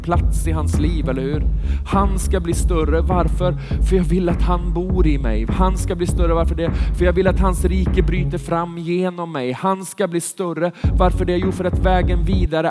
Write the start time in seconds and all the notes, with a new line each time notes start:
0.15 E2, kick
0.44 E2
0.59 E2
0.74 E2, kick, snare
1.04 E3
1.33 C#2, kick
1.63 C#2
1.93 C#2, kick, snare
2.23 C#2
2.52 C#2, kick
2.82 C#2
2.97 C#2
3.12 C#2, kick, snare
3.41 C#3
3.71 F#1, kick
4.01 F#1
4.30 F#1, kick, snare
4.60 F#1
4.90 F#1, kick
5.19 F#1
5.34 F#1
5.49 F#1, kick, snare
5.79 F#2
6.09 C#2, kick
6.38 C#2
6.68 C#2, kick, snare
6.98 C#2
7.27 C#2, kick
7.57 C#2
7.72 C#2
7.87 C#2, kick, snare
8.17 C#3
10.84 F#2, kick
11.14 F#2
11.43 F#2, snare
11.73 F#2, kick
12.03 F#2, kick
12.33 F#2, kick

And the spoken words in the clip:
plats i hans liv, eller hur? Han ska bli större. Varför? För jag vill att han bor i mig. Han ska bli större. Varför det? För jag vill att hans rike bryter fram genom mig. Han ska bli större. Varför det? Jo, för att vägen vidare